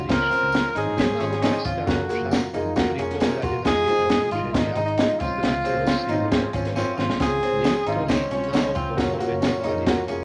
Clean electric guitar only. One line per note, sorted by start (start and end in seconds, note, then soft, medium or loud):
0.30 0.49 C4 medium
0.75 0.94 D#4 medium
1.20 1.39 C#4 medium
1.42 1.61 C#4 medium
1.65 1.84 F4 medium
2.10 2.28 A#3 medium
2.54 2.73 D#4 medium
2.99 3.17 C#4 medium
3.21 3.39 C#4 medium
3.43 3.61 F4 medium
3.88 4.06 C4 medium
4.32 4.50 F4 medium
4.77 4.95 D#4 medium
4.98 5.17 D#4 medium
5.20 5.39 F4 medium
5.64 5.83 C4 medium
6.09 6.28 D#4 medium
6.53 6.72 C#4 medium
6.75 6.94 C#4 medium
6.97 7.16 F4 medium
7.43 7.61 C4 medium
7.87 8.05 D#4 medium
8.32 8.50 C#4 medium
8.54 8.72 C#4 medium
8.75 8.94 F4 medium
9.19 9.38 A#3 medium
9.64 9.83 D#4 medium
10.08 10.23 C#4 medium